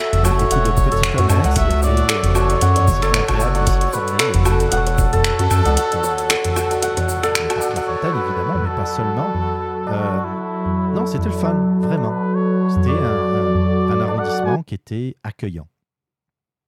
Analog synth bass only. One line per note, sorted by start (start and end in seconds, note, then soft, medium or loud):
0.14 0.45 F#1 loud
0.52 1.11 E1 medium
1.19 1.27 F#2 medium
1.30 1.40 F#2 loud
1.45 2.03 C#2 medium
2.24 2.56 F#1 loud
2.62 2.90 F#2 medium
2.88 3.21 F#1 medium
3.29 3.87 F#1 medium
4.35 4.66 F#1 loud
4.73 5.32 E1 medium
5.40 5.47 F#2 medium
5.51 5.61 F#2 medium
5.66 5.78 C#2 medium